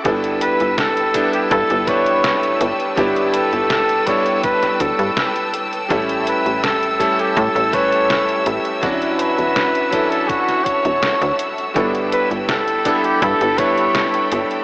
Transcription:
0.04 G1 G3 B3 D4 E4 A4 B4 G5 A5 E6, kick, closed hi-hat
0.24 closed hi-hat
0.41 B4, closed hi-hat
0.60 G1, closed hi-hat
0.78 A4, snare, closed hi-hat
0.97 closed hi-hat
1.14 G3 B3 D4 E4 A4, kick, closed hi-hat
1.33 G4, closed hi-hat
1.51 G2 A4, kick, closed hi-hat
1.70 G1, closed hi-hat
1.86 G3 B3 D4 E4 B4 C#5, kick, closed hi-hat
2.06 closed hi-hat
2.24 snare, closed hi-hat
2.43 closed hi-hat
2.61 G1, closed hi-hat
2.80 closed hi-hat
2.96 G1 G3 B3 D4 E4 G4, kick, closed hi-hat
3.16 closed hi-hat
3.34 A4, closed hi-hat
3.53 G1, closed hi-hat
3.70 snare, closed hi-hat
3.89 closed hi-hat
4.06 G3 B3 D4 E4 A4 C#5, kick, closed hi-hat
4.26 closed hi-hat
4.43 B4, kick, closed hi-hat
4.63 snare, closed hi-hat
4.80 D2 A4, kick, closed hi-hat
4.99 G2, closed hi-hat
5.17 snare, closed hi-hat
5.36 closed hi-hat
5.54 closed hi-hat
5.73 closed hi-hat
5.89 A1 G3 A3 C#4 E4 A4 E5, kick, closed hi-hat
6.09 closed hi-hat
6.27 B4, closed hi-hat
6.46 A1, closed hi-hat
6.64 A4, snare, closed hi-hat
6.83 closed hi-hat
6.99 G3 A3 C#4 E4 A4, kick, closed hi-hat
7.19 G4, closed hi-hat
7.37 A2 A4, kick, closed hi-hat
7.55 A1, closed hi-hat
7.72 G3 A3 C#4 E4 B4 C#5, kick, closed hi-hat
7.92 closed hi-hat
8.10 snare, closed hi-hat
8.29 closed hi-hat
8.46 A1, closed hi-hat
8.65 closed hi-hat
8.81 D1 F#3 C#4 D4 E4 F#4 F#5 A5, kick, closed hi-hat
9.02 closed hi-hat
9.19 B4, closed hi-hat
9.38 D1, closed hi-hat
9.56 snare, closed hi-hat
9.75 closed hi-hat
9.91 F#3 C#4 D4 E4 A4, kick, closed hi-hat
10.10 A4, closed hi-hat
10.28 F#4, kick, closed hi-hat
10.48 snare, closed hi-hat
10.64 C#5, kick, closed hi-hat
10.85 D1, closed hi-hat
11.03 snare, closed hi-hat
11.21 D2, closed hi-hat
11.39 closed hi-hat
11.58 closed hi-hat
11.74 G1 G3 B3 D4 E4 A4 G5 B5, kick, closed hi-hat
11.95 closed hi-hat
12.12 B4, closed hi-hat
12.31 G1, closed hi-hat
12.49 A4, snare, closed hi-hat
12.68 closed hi-hat
12.85 G3 B3 D4 E4 A4, kick, closed hi-hat
13.04 G4, closed hi-hat
13.22 G2 A4, kick, closed hi-hat
13.41 G1, closed hi-hat
13.57 G3 B3 D4 E4 B4 C#5, kick, closed hi-hat
13.78 closed hi-hat
13.95 snare, closed hi-hat
14.14 closed hi-hat
14.32 G1, closed hi-hat
14.51 closed hi-hat

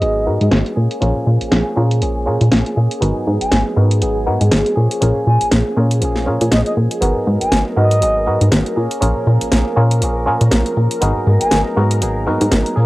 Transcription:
Already playing: B3 D#4 F#4 G#4 A#4 D#5 G#5
0.01 G#1 F#3 B3 D#4 G#4, closed hi-hat
0.26 G#2 B3 D#4 F#4 A#4
0.41 G#2, closed hi-hat
0.51 G#1, snare, closed hi-hat
0.66 closed hi-hat
0.76 A#2 A#3 C#4 G#4
0.91 closed hi-hat
1.01 A#1 F3 A#3 C#4 F4 G#4 A#4, closed hi-hat
1.27 A#2
1.41 A#1, closed hi-hat
1.51 A#1 F3 A#3 C#4 G#4, snare, closed hi-hat
1.76 A#2 C#4 F4 G#4 A#4
1.91 closed hi-hat
2.01 A#1 F3 A#3 C#4 G#4, closed hi-hat
2.26 A#2 C#4 F4 G#4 A#4
2.41 A#2, closed hi-hat
2.52 A#1, snare, closed hi-hat
2.66 closed hi-hat
2.76 A#2 A#3 C#4 G#4
2.91 closed hi-hat
3.01 G#1 F#3 B3 D#4 F#4 A#4, closed hi-hat
3.05 G#4
3.16 G#2
3.27 G#2
3.41 G#1 G#5, closed hi-hat
3.52 G#1, snare, closed hi-hat
3.76 G#2 B3 D#4 F#4 A#4
3.91 closed hi-hat
4.01 G#1 F#3 B3 D#4 G#4, closed hi-hat
4.26 G#2 B3 D#4 F#4 A#4
4.41 G#2, closed hi-hat
4.52 G#1, snare, closed hi-hat
4.66 closed hi-hat
4.76 A#2 A#3 C#4 G#4
4.80 F3
4.91 closed hi-hat
5.01 A#1 C#4 F4 G#4 A#4, closed hi-hat
5.27 A#2 G#5
5.41 A#1, closed hi-hat
5.51 A#1, snare, closed hi-hat
5.77 A#2 C#4 F4 G#4 A#4
5.91 closed hi-hat
6.01 A#1 F3 A#3 C#4, closed hi-hat
6.05 G#4
6.16 snare
6.26 A#2 C#4 F4 G#4 A#4
6.41 A#2, closed hi-hat
6.52 A#1 D#5, snare, closed hi-hat
6.66 D#5, closed hi-hat
6.77 A#2
6.91 closed hi-hat
7.01 G#1 F#3 B3 D#4 F#4 A#4 A#5, closed hi-hat
7.05 G#4
7.16 G#2, tambourine
7.26 G#2, tambourine
7.41 G#1 G#5, closed hi-hat
7.52 G#1, snare, closed hi-hat
7.76 G#2 B3 D#4 F#4 A#4 D#5, tambourine
7.91 closed hi-hat
8.01 G#1 F#3 B3 D#4 G#4, closed hi-hat
8.16 tambourine
8.26 G#2 B3 D#4 F#4 A#4, tambourine
8.41 G#2, closed hi-hat
8.52 G#1, snare, closed hi-hat
8.66 closed hi-hat
8.76 A#2 A#3 C#4 G#4, tambourine
8.91 closed hi-hat
9.01 A#1 F3 A#3 C#4 F4 G#4 A#4, closed hi-hat, tambourine
9.16 A#2, tambourine
9.27 A#2, tambourine
9.41 A#1, closed hi-hat
9.51 A#1 F3 A#3 C#4 G#4, snare, closed hi-hat
9.76 A#2 C#4 F4 G#4 A#4, tambourine
9.91 closed hi-hat
10.01 A#1 F3 A#3 C#4, closed hi-hat, tambourine
10.05 G#4
10.16 tambourine
10.26 A#2 C#4 F4 G#4 A#4, tambourine
10.41 A#2, closed hi-hat
10.51 A#1, snare, closed hi-hat
10.66 closed hi-hat
10.76 A#2, tambourine
10.91 closed hi-hat, tambourine
11.01 G#1 F#3 B3 D#4 F#4 G#4 A#4, closed hi-hat
11.16 tambourine
11.27 G#2, tambourine
11.41 G#1 G#5, closed hi-hat
11.51 G#1 F#3 B3 D#4 G#4, snare, closed hi-hat
11.77 G#2 B3 D#4 F#4 A#4, tambourine
11.91 closed hi-hat
12.01 G#1 F#3 B3 D#4 G#4, closed hi-hat
12.17 tambourine
12.27 G#2 B3 D#4 F#4 A#4, tambourine
12.41 G#2, closed hi-hat
12.52 G#1, snare, closed hi-hat
12.66 closed hi-hat
12.76 A#2 A#3 C#4 G#4, tambourine
12.80 F3

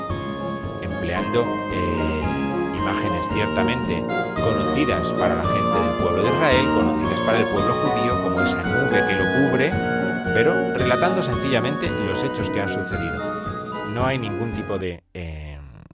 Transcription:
Already playing: D#5
0.10 C#2 F4 C#5 C#6, concert bass drum, snare
0.37 F3 G#3 C#4
0.63 G#1, concert bass drum, snare
0.89 F3 G#3 C#4 F4 C#5 C#6
1.16 G#1 D#4 C5 C6, concert bass drum, snare, crash
1.43 F#3 G#3 D#4, snare
1.57 snare
1.70 D#2, concert bass drum, snare
1.95 F#3 G#3 C#4 D#4 A#4 A#5
1.99 F#3
2.10 snare
2.22 C#2 C#4 G#4 G#5, concert bass drum, snare
2.49 F3 G#3 C#4 F4
2.76 G#1 D#4 C5 C6, concert bass drum, snare
3.03 F3 G#3 C#4 F4
3.29 D#2 D#4 A#4 A#5, concert bass drum, snare, crash
3.57 F#3 A#3 D#4 F#4, snare
3.70 snare
3.83 A#1, concert bass drum, snare
4.09 F#3 A#3 D#4 F#4 G#4 F5 F6
4.24 snare
4.36 D#2 F#4 D#5 D#6, concert bass drum, snare
4.63 F#3 A#3 D#4 F#4
4.90 A#1, concert bass drum, snare
5.16 F#3 A#3 D#4 F#4 D#5 D#6
5.43 A#1 F4 D5 D6, concert bass drum, snare, crash
5.71 G#3 A#3 F4 G#4, snare
5.85 snare
5.97 F2, concert bass drum, snare
6.23 G#3 A#3 D#4 F4 G#4 C5 C6
6.39 snare
6.50 D#2 D#4 A#4 A#5, concert bass drum, snare
6.76 F#3 A#3 D#4 F#4
7.02 A#1 F4 C#5 C#6, concert bass drum, snare
7.30 F#3 A#3 D#4 F#4
7.56 B1 F#4 D#5 D#6, concert bass drum, snare, crash
7.83 F#3 B3 D#4 F#4, snare
7.98 snare
8.11 F#2, concert bass drum, snare
8.37 F#3 B3 D#4 F#4 G#4 F5 F6
8.51 snare
8.63 B1 B4 F#5 F#6, concert bass drum, snare
8.90 F#3 B3 D#4 F#4 B4 G#5 G#6
9.18 F#2, concert bass drum, snare
9.45 F#3 B3 D#4 F#4
9.71 A#1 A#4 F#5 F#6, concert bass drum, snare, crash
9.99 F#3 C#4 F#4, snare
10.12 snare
10.24 A#1 A#4 F#5 F#6, concert bass drum, snare
10.52 F#3 C#4 F#4
10.67 snare
10.78 A#1 F#4 D#5 D#6, concert bass drum, snare
11.05 F#3 C#4 F#4
11.30 A#1 F#4 C#5 C#6, concert bass drum, snare
11.57 F#3 C#4 F#4
11.84 B1 D#4 B4 B5, concert bass drum, snare, crash
12.11 F#3 B3 D#4 F#4, snare
12.26 snare
12.39 F#2, concert bass drum, snare
12.65 F#3 B3 D#4 F#4 A#4 F#5 F#6
12.79 snare
12.92 B1 G#4 F5 F6, concert bass drum, snare
13.17 G#3 D#4 F#4 G#4 D#5 D#6
13.44 B1 G#4 D#5 D#6, concert bass drum, snare
13.72 G#3 D#4 G#4 B4 B5
13.97 C#2 C#4 G#4 G#5, concert bass drum, snare, crash
14.25 G#3 C#4 F4, snare
14.39 snare
14.52 G#1, concert bass drum, snare

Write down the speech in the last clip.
empleando eh, imágenes ciertamente conocidas para la gente del pueblo de Israel, conocidas para el pueblo judío, como esa nube que lo cubre, pero relatando sencillamente los hechos que han sucedido. No hay ningún tipo de eh,